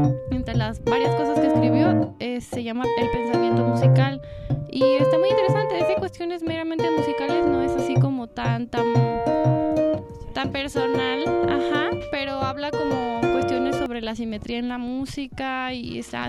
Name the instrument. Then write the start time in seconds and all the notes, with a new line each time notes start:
steel-string acoustic guitar
0.04 C3
0.54 C3
0.87 A#4
1.04 C3 F5
1.36 D#4
1.54 A#2
1.85 A2
2.02 G2
2.53 G2
2.84 A#4
3.01 G2 D5
3.33 F4
3.51 A#2
3.82 C3
4.00 D3
4.50 D3
4.81 C5
4.99 D3 C5
5.30 A4
5.48 D3
5.80 D#5
5.97 G2
6.47 G2
6.79 A#4
6.97 G2 D5
7.29 F4
7.47 G2
7.78 D5
7.95 C3
8.45 C3
8.77 A#4
8.95 C3 F5
9.26 D#4
9.44 C3
9.76 D#5
9.93 G2
10.44 G2
10.76 A#4
10.94 G2 D5
11.26 F4
11.43 G2
11.75 D5
11.92 G2
12.42 G2
12.73 A#4
12.90 G2 D5
13.22 F4
13.41 G2
13.73 D5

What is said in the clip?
entre las varias cosas que escribió, se llama El pensamiento musical. Y está muy interesante, es de cuestiones meramente musicales, no es así como tan, tan, tan personal, ajá, pero habla como cuestiones sobre la simetría en la música y está,